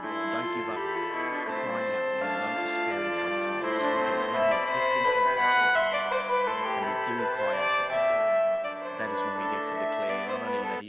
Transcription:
0.03 cello A2, viola E4, violin A4 C6
0.22 cello G2
0.39 cello F2, viola F4
0.75 cello E2, viola G4, violin B5
0.95 viola F4
1.11 cello B2, viola E4
1.31 viola D4
1.46 cello A2, viola C4, violin C5 A5
1.65 cello G2
1.83 cello F2
2.01 cello E2
2.19 cello D2, viola D4, violin F5
2.37 cello C2
2.54 cello D2, viola F4
2.90 cello E2, violin D5
3.08 cello F2
3.26 cello G2
3.62 cello A2, viola E4, violin C5 C6
3.81 viola D4
3.99 viola C4
4.17 viola B3
4.34 cello B2, violin E5 B5
4.51 violin D5
4.68 cello C3, violin C5
5.04 cello D3, violin B4
5.22 cello C3
5.39 cello B2, violin F#5
5.57 cello A2
5.75 cello G2, violin E5 C6
5.93 violin D5
6.11 violin C5 D6
6.29 violin B4
6.46 cello A2, violin A4 C6
6.66 violin G4
6.82 cello C3, violin A4 B5
7.18 violin B4 A5
7.38 violin C5
7.55 violin D5
7.90 cello B2, violin E5 G5
8.09 cello A2
8.28 cello G2
8.46 cello F#2
8.64 cello F#2, viola D4, violin D5
8.83 violin C5
9.02 violin B4
9.37 cello A2, violin A4
9.74 violin E5
10.09 cello G2, viola B3, violin D5
10.28 violin C5
10.46 violin B4
10.64 violin A4

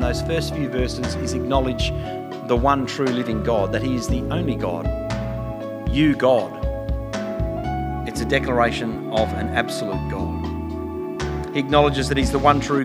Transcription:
Already playing: nylon-string guitar G#3 C#4 E4, ambient pad E5 C#6, downlifter
0.00 fingered electric bass D2, nylon-string guitar D3, tine electric piano A3 D4 E4, ambient pad F#4 D6, grand piano E5, kick, closed hi-hat
0.05 tine electric piano F#4
0.51 grand piano D5, closed hi-hat
0.79 muted fingered electric bass stroke, kick
1.02 fingered electric bass E2, nylon-string guitar F#3 E4, grand piano D5, clap, closed hi-hat
1.53 grand piano E5, kick, closed hi-hat
1.80 fingered electric bass D2, kick
2.04 nylon-string guitar C#4, grand piano F#5, ambient pad E6, closed hi-hat
2.31 cross-stick
2.56 kick, closed hi-hat
3.06 nylon-string guitar F#3 E4, grand piano D5, clap, closed hi-hat
3.32 fingered electric bass D2
3.56 fingered electric bass G#1, nylon-string guitar E4, grand piano C#5, closed hi-hat
4.08 fingered electric bass A1, nylon-string guitar A2, tine electric piano A3 B3 C#4 E4, ambient pad G#5, kick, closed hi-hat
4.12 tine electric piano G#4
4.60 closed hi-hat
4.84 grand piano E5, muted fingered electric bass stroke, kick
5.10 fingered electric bass B1, nylon-string guitar G#3 C#4 E4, clap, closed hi-hat
5.60 grand piano C#5, closed hi-hat
5.87 fingered electric bass A1, kick
6.12 nylon-string guitar C#4, closed hi-hat
6.38 cross-stick
6.62 grand piano C#5, kick, closed hi-hat
6.89 kick
7.13 nylon-string guitar G#3 C#4 E4, tine electric piano A3 B3 C#4 E4 F#4, grand piano E5, clap, closed hi-hat
7.40 fingered electric bass A1, kick
7.57 grand piano F5
7.64 fingered electric bass C#2, nylon-string guitar E4, grand piano F#5, closed hi-hat
8.14 fingered electric bass D2, nylon-string guitar D3, tine electric piano A3 C#4 D4 E4, ambient pad F#4 D6, closed hi-hat
8.19 tine electric piano F4
8.26 tine electric piano F#4
8.67 closed hi-hat
8.92 muted fingered electric bass stroke
9.16 fingered electric bass E2, nylon-string guitar F#3 C#4 E4, grand piano F#5, clap, closed hi-hat
9.67 grand piano E5, closed hi-hat
9.92 fingered electric bass D2, grand piano A5
10.17 fingered electric bass E2, nylon-string guitar E3, tine electric piano A3 B3 D4 E4, ambient pad A5 D6, closed hi-hat
10.22 tine electric piano F#4
10.44 cross-stick
10.70 closed hi-hat
11.20 fingered electric bass D2, nylon-string guitar A3 D4 F#4, clap, closed hi-hat
11.71 fingered electric bass C#2, nylon-string guitar F#4, open hi-hat
11.98 fingered electric bass D2
12.21 fingered electric bass A1, tine electric piano A3 B3 E4 C#5, ambient pad A3 E5 G#5 C#6, grand piano C#4, kick, crash, downlifter
12.26 tine electric piano G#5
12.73 grand piano E4, closed hi-hat

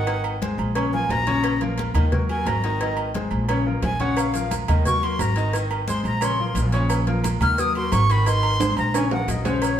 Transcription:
Already playing: upright bass G#1, flute F#5
0.07 grand piano D#3 D#4 D#5, cowbell, high conga, low agogo
0.24 high conga, low agogo
0.41 grand piano G#3 G#4 C5, cowbell, high conga
0.58 upright bass A#1, high conga, low agogo
0.75 grand piano C#3 C#4 C#5, cowbell, high conga, low agogo
0.93 grand piano F3 F4 A#4, flute G#5, high conga
1.09 upright bass A#1, flute A#5, cowbell, high conga, low timbale, low agogo
1.27 grand piano C#3 C#4 C#5, cowbell, high conga
1.44 cowbell, low agogo
1.61 grand piano F3 F4 A#4, cowbell, high conga
1.78 cowbell, high conga, low agogo
1.94 upright bass D#2, grand piano D#3 D#4 D#5, cowbell, high conga, low conga, low agogo
2.12 grand piano F#3 F#4 A#4, cowbell, high conga, low conga
2.29 grand piano F#3 F#4 A#4, flute G#5, high conga, low agogo
2.46 upright bass G#1, flute A#5, cowbell, high conga, low timbale, low agogo
2.64 grand piano D#3 D#4 D#5, cowbell
2.81 grand piano D#3 D#4 D#5, cowbell, high conga, low agogo
2.97 high conga, low agogo
3.14 grand piano G#3 G#4 C5, cowbell, high conga
3.31 upright bass A#1, high conga, low agogo
3.49 grand piano C#3 C#4 C#5, cowbell, high conga, low agogo
3.66 grand piano F3 F4 A#4, high conga
3.82 upright bass A#1, flute G#5, cowbell, high conga, low timbale, low agogo
4.00 grand piano C#3 C#4 C#5, flute F#5, cowbell, high conga
4.17 flute F5, cowbell, high conga, low agogo, maracas
4.34 grand piano F3 F4 A#4, cowbell, high conga, maracas
4.51 cowbell, high conga, low agogo, maracas
4.68 upright bass D#2, grand piano D#3 D#4 D#5, cowbell, high conga, low conga, low agogo, maracas
4.85 grand piano F#3 F#4 A#4, flute C#6, cowbell, high conga, low conga, maracas
5.03 grand piano F#3 F#4 A#4, flute C6, high conga, low agogo
5.19 upright bass G#1, flute A#5, cowbell, high conga, low timbale, low agogo, maracas
5.36 grand piano D#3 D#4 D#5, cowbell, maracas
5.53 grand piano D#3 D#4 D#5, cowbell, high conga, low agogo, maracas
5.71 high conga, low agogo
5.88 grand piano G#3 G#4 C5, flute C6, cowbell, high conga, maracas
6.04 upright bass A#1, flute A#5, high conga, low agogo, maracas
6.21 grand piano C#3 C#4 C#5, flute C6, cowbell, high conga, low agogo, maracas
6.39 grand piano F3 F4 A#4, high conga
6.55 upright bass A#1, cowbell, high conga, low agogo, maracas
6.72 grand piano C#3 C#4 C#5, cowbell, maracas
6.90 cowbell, high conga, low agogo, maracas
7.07 grand piano F3 F4 A#4, cowbell, high conga
7.24 cowbell, high conga, low agogo, maracas
7.40 upright bass D#2, grand piano D#3 D#4 D#5, flute F6, cowbell, high conga, low conga, low agogo, maracas
7.58 grand piano F#3 F#4 A#4, flute D#6, cowbell, high conga, maracas
7.75 grand piano F#3 F#4 A#4, flute C6, high conga, low agogo
7.92 upright bass G#1, flute C#6, cowbell, high conga, low timbale, low agogo, maracas
8.10 grand piano D#3 D#4 D#5, flute B5, cowbell, maracas
8.26 grand piano D#3 D#4 D#5, flute C6, cowbell, high conga, low agogo, maracas
8.43 high conga, low agogo
8.60 grand piano G#3 G#4 C5, cowbell, high conga, high timbale, maracas
8.77 upright bass A#1, flute A#5, high conga, high timbale, low agogo, maracas
8.94 grand piano C#3 C#4 C#5, flute G#5, cowbell, high conga, high timbale, low agogo, maracas
9.11 grand piano F3 F4 A#4, flute F#5, high conga, low timbale
9.28 upright bass A#1, flute D#5, cowbell, high conga, low timbale, low agogo, maracas
9.45 grand piano C#3 C#4 C#5, flute C5, cowbell, high conga, low timbale, maracas
9.62 flute C#5, cowbell, high conga, low agogo, maracas

